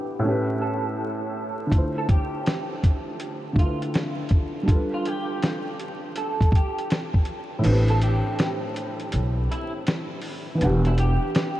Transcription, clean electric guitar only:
0.62 A4
1.98 A4
2.10 G4
3.59 F4
4.94 F4
5.07 G4
6.18 A4
6.55 G4
7.90 A4
8.03 G4
9.51 E4
10.87 E4
11.00 G4

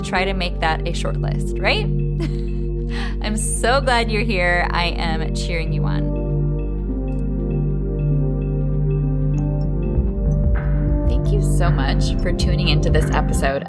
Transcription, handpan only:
0.04 G3
5.06 G3
5.67 D3
5.85 D4
5.97 D4
6.15 F4
6.28 D3
6.89 C4
7.20 G3
7.38 F4
7.50 D3
7.68 G3
7.81 D4
7.99 D3
8.11 C4
8.72 D3
9.03 C4
9.21 D3
9.33 D4
9.64 F3
9.83 A3
9.95 G3
10.56 D3
10.74 D4
10.87 D4
11.05 F4
11.18 D3
11.79 C4
12.10 G3
12.28 F4
12.40 D3
12.59 G3
12.72 D4
12.89 D3
13.02 C4

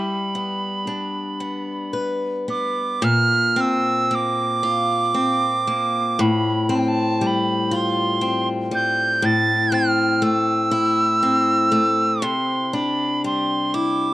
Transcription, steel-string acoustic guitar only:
Already playing: G3
0.35 B3
0.87 D4
1.40 B3
1.93 B4
2.48 B3
3.02 A#2
3.56 C4
4.11 A#3
4.63 F4
5.14 C4
5.67 A#3
6.19 A2
6.69 C4
7.21 G3
7.71 F4
8.21 C4
8.71 G3
9.22 A2
9.72 C4
10.22 A3
10.71 E4
11.23 C4
11.72 A3
12.22 C3
12.73 D4
13.24 G3
13.74 E4

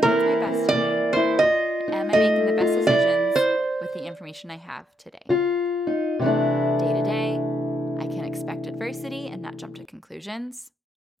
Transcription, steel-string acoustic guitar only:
0.03 C3 E3 A#3 C4 E4
0.47 C4
0.73 C3 A#3
1.17 E4
1.43 F2 F4
1.88 D#4
2.14 F2 A3
2.60 F4
2.88 C3 E4
5.29 C#3 F4
5.87 D#4
6.19 C3 E3
6.24 A3 D4 E4

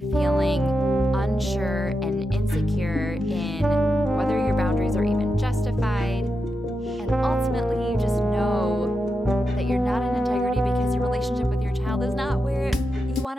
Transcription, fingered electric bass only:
0.12 C2
0.99 C2
2.30 G#1
3.60 G#1
4.47 G#1
5.34 G#1
5.77 A#1
7.08 A#1
7.95 A#1
9.25 B1
10.56 B1
11.43 B1
12.30 B1
12.73 C2

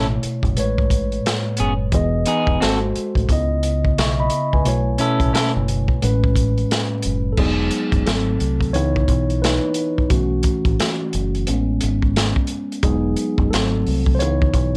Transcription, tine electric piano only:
Already playing: B2 A3 E4 C#5
0.56 A2 G#3 B4 C#5
1.93 E3 B3 G#4 D#5
2.62 G#3 F#4 A4 C5
3.29 C#3 B3 E4 D#5
3.98 E5 C#6
4.20 D#5 B5
4.53 B4 G#5
4.64 B2 A3 E4 C#5
6.01 A2 G#3 C#4 B4
7.33 A4
7.38 F#3 G#3 B3 D#4 G#4
8.06 F#3 A3 C4 A4
8.73 E3 B3 D#4 E4 C#5
9.42 D#4 B4
10.10 E3 A3 C#4 F#4
11.48 G#3 B3 C#4
12.83 F#3 G#3 B3 D#4 G#4
13.51 F#3 A3 C4 A4
14.15 C5
14.19 E3 B3 D#4 E4 C#5

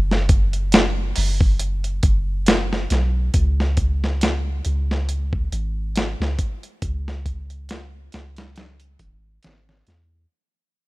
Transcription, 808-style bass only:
Already playing: F#1
1.17 F#1
2.04 F#1
2.91 B1
3.35 C#2
4.66 C#2
5.52 G#1
6.20 C#2
6.83 C#2
8.14 C#2
9.00 G#1
9.45 G#1
9.88 E2

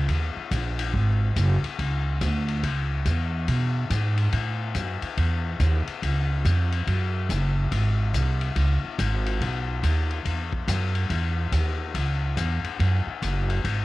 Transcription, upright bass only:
0.09 D#2
0.36 muted upright bass stroke
0.51 A#1
0.94 G#1
1.36 F#1
1.64 muted upright bass stroke
1.79 C#2
2.21 D2
2.63 C#2
3.06 E2
3.48 B2
3.90 G#2
4.33 A2
4.75 F#2
5.02 muted upright bass stroke
5.17 E2
5.60 D#2
6.02 C#2
6.45 F2
6.87 F#2
7.29 F#1
7.72 G#1
8.14 C2
8.56 C#2
8.83 muted upright bass stroke
8.99 G#1
9.41 B1
9.83 D#2
10.25 E2
10.68 F#2
11.10 E2
11.52 D#2
11.94 C#2
12.37 E2
12.64 muted upright bass stroke
12.80 F#2
13.06 muted upright bass stroke
13.22 F#1
13.64 G#1

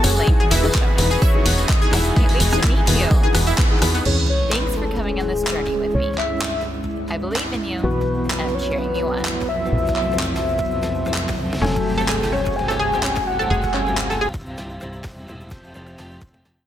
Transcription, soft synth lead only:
0.04 G#4
0.51 B4
1.22 C#5
1.69 D#5
1.93 G#4
4.05 C#5
4.29 C#5
4.53 B4
4.76 A4
5.00 G#4
5.95 C#5
6.18 E5
7.84 B4
8.31 B4
8.55 C#5
8.78 B4
9.49 E5
9.96 E5
11.61 A4
12.09 A4
12.32 C#5
12.56 G#5
13.27 F#5
13.74 G#5

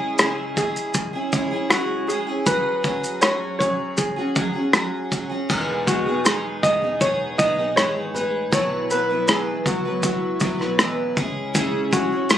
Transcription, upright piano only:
0.19 G#4
0.57 G#4
1.70 F#4
2.08 G#4
2.46 B4
3.21 C#5
3.59 C#5
3.97 G#4
5.87 F#4
6.25 G#4
6.63 D#5
7.01 C#5
7.38 D#5
7.76 C#5
8.14 B4
8.54 C#5
8.91 B4
9.28 G#4
9.67 F#4
10.05 F#4
11.93 F#4

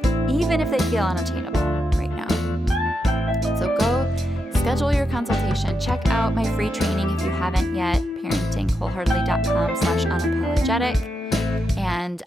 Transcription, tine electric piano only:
0.03 A3 C4 E4
0.41 A3 C4 E4
1.53 A3 D4 F4
3.04 A3 C4 E4
3.41 A3 C4 E4
4.54 G#3 D4 G4
5.30 G5
5.68 D5
6.05 A3 C4 E4
6.42 A3 C4 D4
9.06 A3 C4 E4
9.43 A3 C4 E4

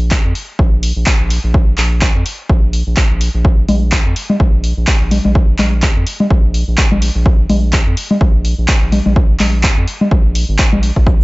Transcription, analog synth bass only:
Already playing: A#1
0.25 F2
0.59 A#1
0.96 A#1
1.20 A#1
1.44 A#1
1.78 A#1
2.15 F2
2.49 A#1
2.87 A#1
3.11 A#1
3.34 A#1
3.69 A#1
4.06 F2
4.40 A#1
4.77 A#1
5.01 A#1
5.25 A#1
5.59 A#1
5.96 F2
6.30 A#1
6.68 A#1
6.91 A#1
7.15 A#1
7.49 A#1
7.87 F2
8.21 A#1
8.58 A#1
8.82 A#1
9.06 A#1
9.40 A#1
9.77 F2
10.11 A#1
10.49 G#1
10.72 A#1
10.96 A#1

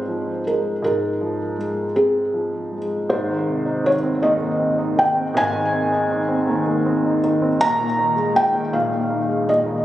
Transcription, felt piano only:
Already playing: C5
0.47 A#4
0.84 A#4
1.96 G#4
3.10 C5
3.86 C#5
4.23 D#5
4.99 G5
5.37 G#5
7.61 A#5
8.36 G5
8.73 F5
9.49 D#5

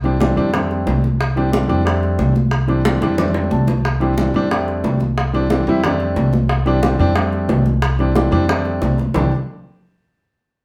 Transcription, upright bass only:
Already playing: C2
0.37 F2
0.87 C2
1.69 F2
2.19 C2
3.01 F2
3.51 C2
4.34 F2
4.84 C2
5.67 F2
6.16 C2
6.99 F2
7.49 C2
8.32 F2
8.82 C2
9.15 C2

